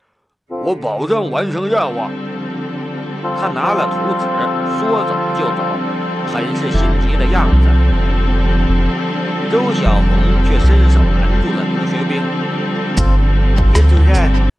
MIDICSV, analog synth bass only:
0, 0, Header, 1, 2, 480
1, 0, Start_track
1, 0, Tempo, 779221
1, 312, Time_signature, 4, 2, 24, 8
1, 8931, End_track
2, 0, Start_track
2, 0, Title_t, "Analog synth bass"
2, 0, Program_c, 0, 38
2, 4151, Note_on_c, 0, 29, 90
2, 4611, Note_off_c, 0, 29, 0
2, 4632, Note_on_c, 0, 36, 87
2, 4872, Note_on_c, 0, 29, 76
2, 4881, Note_off_c, 0, 36, 0
2, 5332, Note_off_c, 0, 29, 0
2, 5352, Note_on_c, 0, 29, 79
2, 5471, Note_off_c, 0, 29, 0
2, 6071, Note_on_c, 0, 29, 92
2, 6531, Note_off_c, 0, 29, 0
2, 6552, Note_on_c, 0, 36, 90
2, 6792, Note_on_c, 0, 29, 80
2, 6801, Note_off_c, 0, 36, 0
2, 7032, Note_off_c, 0, 29, 0
2, 7992, Note_on_c, 0, 31, 96
2, 8452, Note_off_c, 0, 31, 0
2, 8472, Note_on_c, 0, 38, 91
2, 8713, Note_on_c, 0, 31, 80
2, 8722, Note_off_c, 0, 38, 0
2, 8931, Note_off_c, 0, 31, 0
2, 8931, End_track
0, 0, End_of_file